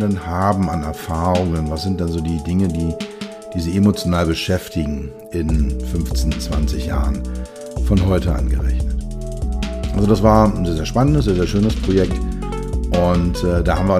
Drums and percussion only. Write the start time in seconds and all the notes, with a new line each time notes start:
0.01 closed hi-hat
0.11 closed hi-hat
0.21 closed hi-hat
0.42 closed hi-hat
0.52 closed hi-hat
0.63 closed hi-hat
0.73 closed hi-hat
0.83 closed hi-hat
0.94 closed hi-hat
0.99 closed hi-hat
1.04 closed hi-hat
1.09 closed hi-hat
1.14 open hi-hat
1.25 closed hi-hat
1.35 snare, closed hi-hat
1.46 closed hi-hat
1.56 closed hi-hat
1.66 closed hi-hat
1.77 closed hi-hat
1.87 closed hi-hat
2.08 closed hi-hat
2.18 closed hi-hat
2.28 closed hi-hat
2.39 closed hi-hat
2.49 closed hi-hat
2.59 closed hi-hat
2.64 closed hi-hat
2.70 closed hi-hat
2.75 closed hi-hat
2.80 closed hi-hat
2.90 closed hi-hat
3.00 snare, closed hi-hat
3.11 closed hi-hat
3.21 snare, closed hi-hat
3.32 closed hi-hat
3.42 closed hi-hat
3.52 closed hi-hat
3.73 closed hi-hat
3.83 closed hi-hat
3.94 closed hi-hat
4.04 closed hi-hat
4.14 closed hi-hat
4.25 closed hi-hat
4.32 closed hi-hat
4.39 closed hi-hat
4.45 open hi-hat
4.56 closed hi-hat
5.49 kick, closed hi-hat
5.54 closed hi-hat
5.59 closed hi-hat
5.70 closed hi-hat
5.80 closed hi-hat
5.90 closed hi-hat
5.95 closed hi-hat
6.00 closed hi-hat
6.06 closed hi-hat
6.11 kick, closed hi-hat
6.21 closed hi-hat
6.31 snare, closed hi-hat
6.42 closed hi-hat
6.52 kick, snare, closed hi-hat
6.63 closed hi-hat
6.73 closed hi-hat
6.83 closed hi-hat
6.94 kick
7.04 closed hi-hat
7.14 closed hi-hat
7.25 closed hi-hat
7.35 closed hi-hat
7.45 closed hi-hat
7.56 closed hi-hat
7.61 closed hi-hat
7.66 closed hi-hat
7.71 closed hi-hat
7.76 kick, open hi-hat
7.87 closed hi-hat
7.97 snare, closed hi-hat
8.08 closed hi-hat
8.18 closed hi-hat
8.28 kick, closed hi-hat
8.39 kick, closed hi-hat
8.49 closed hi-hat
8.59 kick
8.70 closed hi-hat
8.80 kick, closed hi-hat
8.90 closed hi-hat
9.01 closed hi-hat
9.11 closed hi-hat
9.21 closed hi-hat
9.27 closed hi-hat
9.32 closed hi-hat
9.37 closed hi-hat
9.42 kick, closed hi-hat
9.52 closed hi-hat
9.63 snare, closed hi-hat
9.73 closed hi-hat
9.83 kick, snare, closed hi-hat
9.94 closed hi-hat
10.04 closed hi-hat
10.14 closed hi-hat
10.25 kick
10.35 closed hi-hat
10.46 closed hi-hat
10.56 closed hi-hat
10.66 closed hi-hat
10.77 closed hi-hat
10.87 closed hi-hat
10.94 closed hi-hat
11.01 closed hi-hat
11.08 kick, open hi-hat
11.18 closed hi-hat
11.28 snare, closed hi-hat
11.35 snare, closed hi-hat
11.42 snare
11.49 snare, closed hi-hat
11.56 snare, closed hi-hat
11.63 snare
11.70 kick, snare, closed hi-hat
11.75 snare, closed hi-hat
11.80 snare, closed hi-hat
11.85 closed hi-hat
11.90 snare
11.97 snare, closed hi-hat
12.04 snare, closed hi-hat
12.11 kick, closed hi-hat
12.16 closed hi-hat
12.21 closed hi-hat
12.32 closed hi-hat
12.42 closed hi-hat
12.52 closed hi-hat
12.58 closed hi-hat
12.63 closed hi-hat
12.68 closed hi-hat
12.73 kick, closed hi-hat
12.83 closed hi-hat
12.94 snare, closed hi-hat
13.04 closed hi-hat
13.14 kick, snare, closed hi-hat
13.25 closed hi-hat
13.35 closed hi-hat
13.46 closed hi-hat
13.56 kick
13.66 closed hi-hat
13.77 closed hi-hat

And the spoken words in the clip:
denn haben an Erfahrungen? Was sind dann so die Dinge, die, die sie emotional beschäftigen in 15, 20 Jahren von heute angerechnet? Also das war ein sehr, sehr spannendes, sehr, sehr schönes Projekt. Und äh, da haben wir